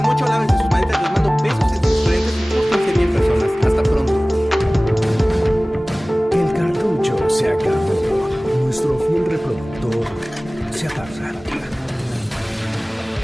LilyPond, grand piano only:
\new Staff \with { instrumentName = "Grand piano" } { \time 4/4 \key d \minor \tempo 4 = 134 a''8 a''8 g''8 a''8 g''8. a''8. a''8 | a'8 a'8 r8 a'8 g'8 f'8 a'8 g'8 | a'8 a'8 g'8 a'8 g'8. a'8. a'8 | a'8 a'8 r8 a'8 g'8 f'8 a'8 g'8 |
a'8 a'8 g'8 a'8 g'8. a'8. a'8 | a'2. r4 | r1 | }